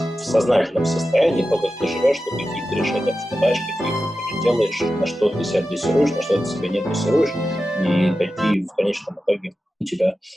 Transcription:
Already playing: clarinet G#4, violin section E5
0.25 grand piano B1 B2 E3 B3 D4 G#4, clarinet G#4
0.76 grand piano E2 E3 B3 D4 G#4, violin section E5
1.28 grand piano B1 B2 E3 B3 D4 G#4, violin section G#5
1.80 grand piano E2 E3 B3 D4 G#4, violin section B5
2.15 violin section B5
2.31 grand piano B1 B2 E3 B3 D4 G#4
2.49 violin section A5
2.62 grand piano F#1
2.68 grand piano G1
2.74 grand piano G#1
2.79 grand piano A1 A2 E3 A3 C4 G4, violin section G5
3.30 grand piano E1 E2 E3 A3 C4 G4, violin section A5
3.79 grand piano A1 A2 E3 A3 C4 G4, violin section C6
4.16 violin section C6
4.30 grand piano E1 E2 E3 A3 C4 G4
4.49 violin section B5
4.80 grand piano E2 E3 G#3 B3 G#4, violin section B4
5.32 grand piano B1 B2 E3 G#3 B3 G#4, violin section D5
5.83 grand piano E2 E3 G#3 B3 G#4, violin section E5
6.10 violin section D5
6.35 grand piano B1 B2 E3 G#3 B3 G#4
6.61 violin section C5
6.85 grand piano A1 A2 E3 A3 C4 A4
7.07 clarinet E5
7.34 grand piano E1 E2 E3 A3 C4 A4
7.58 clarinet D5
7.84 grand piano A1 A2 E3 A3 C4 A4, clarinet C5
8.10 clarinet B4
8.37 grand piano E1 E2 E3 A3 C4 A4, clarinet A4, bandoneon C5 E5

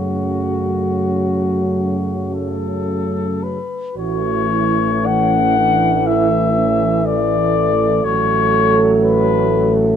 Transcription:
Already playing: tuba F#2, trombone C#3, euphonium F#3, french horn section A3, flugelhorn F#4
2.34 flugelhorn A4
3.43 flugelhorn B4
3.95 tuba A1, trombone E3, euphonium A3, french horn section F#4, flugelhorn C#5
4.52 french horn section E4
5.05 french horn section C#4, flugelhorn F#5
5.57 french horn section D4
6.06 french horn section E4, flugelhorn E5
6.57 french horn section C#4
7.05 french horn section A4, flugelhorn D5
8.04 tuba A1, trombone F#3, euphonium A3, flugelhorn C#5
9.03 flugelhorn B4

